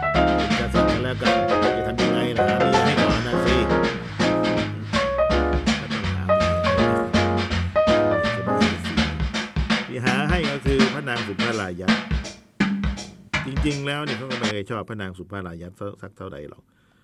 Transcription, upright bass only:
0.00 0.13 D2 medium
0.14 0.50 C#2 medium
0.50 0.86 C2 medium
0.87 1.23 G#1 medium
1.24 1.36 A#1 medium
1.36 1.48 G#1 medium
1.49 1.60 F1 medium
1.61 1.97 C2 medium
1.98 2.34 D#2 medium
2.35 2.71 F2 medium
2.72 3.08 F#2 medium
3.09 3.44 A#1 medium
3.46 3.81 C#2 medium
3.82 3.95 C2 medium
3.95 4.05 A#1 medium
4.06 4.18 G#1 medium
4.19 4.55 A#1 medium
4.56 4.91 G#1 medium
4.93 5.28 B1 medium
5.29 5.65 C#2 medium
5.66 6.02 D2 medium
6.03 6.39 F#2 medium
6.40 6.75 F2 medium
6.77 6.89 A#2 medium
6.88 7.00 F#2 medium
7.00 7.12 F2 medium
7.13 7.49 F#2 medium
7.50 7.72 F2 medium
7.73 muted upright bass stroke soft
7.87 8.22 G#2 medium
8.23 8.59 A#2 medium
8.59 8.95 F2 medium
8.96 9.19 D#2 medium

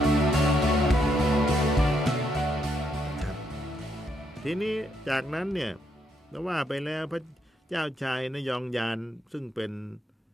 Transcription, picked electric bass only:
0.05 0.28 D2 medium
0.34 0.57 D2 medium
0.63 0.86 D2 medium
0.91 1.14 D2 medium
1.19 1.42 D2 medium
1.49 1.72 D2 medium
1.77 2.00 D3 medium
2.06 2.29 B2 medium
2.35 2.58 D2 medium
2.64 2.87 D2 medium
2.92 3.15 D2 medium
3.22 3.45 A1 medium
3.50 3.73 D2 medium
3.79 4.02 A1 medium
4.08 4.31 D2 medium
4.37 4.60 A1 medium
4.65 4.88 A1 medium
4.94 5.17 A1 loud
5.24 5.47 C#2 medium
5.51 5.74 D2 medium
5.80 6.04 D2 medium
6.09 6.33 D2 medium
6.37 6.61 D3 medium
6.66 6.90 B2 medium
6.95 7.19 D2 medium
7.24 7.47 D2 medium
7.55 7.78 D2 medium

